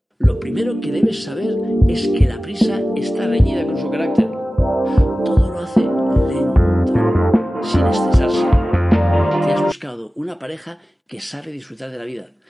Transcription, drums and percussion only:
0.23 kick loud
0.23 closed hi-hat medium
0.63 closed hi-hat medium
1.03 snare loud
1.03 closed hi-hat medium
1.42 closed hi-hat medium
1.82 kick loud
1.82 closed hi-hat medium
2.21 kick loud
2.21 closed hi-hat medium
2.41 closed hi-hat soft
2.61 snare loud
2.61 closed hi-hat medium
3.00 closed hi-hat medium
3.39 kick loud
3.39 closed hi-hat medium
3.79 closed hi-hat medium
4.18 snare loud
4.18 closed hi-hat medium
4.58 kick medium
4.58 closed hi-hat medium
4.97 kick loud
4.97 closed hi-hat medium
5.37 kick loud
5.37 closed hi-hat medium
5.57 closed hi-hat medium
5.76 snare loud
5.76 closed hi-hat medium
6.16 kick medium
6.16 closed hi-hat medium
6.56 kick loud
6.56 closed hi-hat medium
6.94 closed hi-hat medium
7.34 snare loud
7.34 closed hi-hat medium
7.74 closed hi-hat medium
8.13 kick loud
8.13 closed hi-hat medium
8.53 kick loud
8.53 closed hi-hat medium
8.74 closed hi-hat soft
8.91 snare loud
8.91 closed hi-hat medium
9.31 closed hi-hat medium

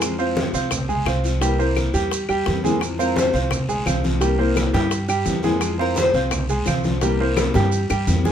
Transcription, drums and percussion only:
0.02 high bongo medium
0.02 high conga soft
0.02 long guiro medium
0.02 claves medium
0.02 maracas medium
0.19 high conga soft
0.19 maracas soft
0.36 high bongo medium
0.36 high conga medium
0.36 short guiro medium
0.36 maracas soft
0.54 high conga soft
0.54 short guiro medium
0.54 maracas medium
0.71 high bongo medium
0.71 high conga soft
0.71 low conga medium
0.71 long guiro medium
0.71 claves medium
0.71 maracas medium
0.89 high conga soft
0.89 low conga medium
0.89 maracas soft
1.06 high bongo medium
1.06 low bongo medium
1.06 high conga soft
1.06 short guiro medium
1.06 claves medium
1.06 maracas soft
1.24 short guiro medium
1.24 maracas medium
1.41 high bongo medium
1.41 high conga soft
1.41 long guiro medium
1.41 maracas medium
1.59 high bongo soft
1.59 high conga soft
1.59 maracas soft
1.76 high bongo medium
1.76 high conga medium
1.76 short guiro medium
1.76 claves medium
1.76 maracas soft
1.94 high bongo soft
1.94 high conga soft
1.94 short guiro medium
1.94 maracas medium
2.11 high bongo medium
2.11 high conga soft
2.11 long guiro medium
2.11 maracas medium
2.29 high conga soft
2.29 claves medium
2.29 maracas soft
2.46 high bongo medium
2.46 low bongo medium
2.46 high conga medium
2.46 short guiro medium
2.46 maracas soft
2.63 high bongo soft
2.63 high conga medium
2.63 short guiro medium
2.63 maracas medium
2.81 high bongo medium
2.81 high conga soft
2.81 long guiro medium
2.81 claves medium
2.81 maracas medium
2.98 high bongo soft
2.98 high conga soft
2.98 maracas medium
3.16 high bongo medium
3.16 high conga medium
3.16 short guiro medium
3.16 maracas medium
3.33 high conga soft
3.33 short guiro medium
3.33 maracas soft
3.51 high bongo medium
3.51 high conga soft
3.51 low conga medium
3.51 long guiro medium
3.51 claves medium
3.51 maracas medium
3.69 high bongo soft
3.69 high conga soft
3.69 low conga medium
3.69 maracas medium
3.86 high bongo soft
3.86 low bongo medium
3.86 high conga medium
3.86 short guiro medium
3.86 claves medium
3.86 maracas medium
4.04 high bongo soft
4.04 high conga medium
4.04 short guiro medium
4.04 maracas soft
4.21 high bongo medium
4.21 high conga soft
4.21 long guiro medium
4.21 maracas medium
4.39 high bongo soft
4.39 high conga soft
4.56 high bongo medium
4.56 high conga medium
4.56 short guiro medium
4.56 claves medium
4.56 maracas medium
4.74 high conga medium
4.74 short guiro medium
4.74 maracas soft
4.91 high bongo medium
4.91 high conga soft
4.91 long guiro medium
4.91 maracas medium
5.08 high bongo soft
5.08 high conga soft
5.08 claves medium
5.08 maracas medium
5.26 high bongo soft
5.26 low bongo medium
5.26 high conga medium
5.26 short guiro medium
5.26 maracas medium
5.43 high bongo soft
5.43 high conga medium
5.43 short guiro medium
5.43 maracas soft
5.61 high bongo medium
5.61 high conga soft
5.61 long guiro medium
5.61 claves medium
5.61 maracas medium
5.78 high bongo soft
5.78 high conga soft
5.96 high bongo medium
5.96 high conga medium
5.96 short guiro medium
5.96 maracas medium
6.14 high conga soft
6.14 short guiro medium
6.14 maracas soft
6.31 high bongo medium
6.31 high conga soft
6.31 low conga medium
6.31 long guiro medium
6.31 claves medium
6.31 maracas medium
6.49 high bongo soft
6.49 high conga soft
6.49 maracas medium
6.66 high bongo soft
6.66 low bongo medium
6.66 high conga medium
6.66 short guiro medium
6.66 claves medium
6.66 maracas medium
6.83 high bongo soft
6.83 high conga medium
6.83 short guiro medium
6.83 maracas soft
7.01 high bongo medium
7.01 high conga soft
7.01 long guiro medium
7.01 maracas medium
7.19 high bongo soft
7.19 high conga soft
7.37 high bongo medium
7.37 high conga loud
7.37 short guiro medium
7.37 claves medium
7.37 maracas medium
7.54 high bongo medium
7.54 high conga medium
7.54 short guiro medium
7.54 maracas soft
7.72 high conga soft
7.72 long guiro medium
7.72 maracas medium
7.90 high bongo medium
7.90 high conga soft
7.90 claves medium
7.90 maracas medium
8.07 low bongo medium
8.07 high conga medium
8.07 short guiro medium
8.07 maracas medium
8.24 low bongo medium
8.24 high conga medium
8.24 short guiro medium
8.24 maracas soft

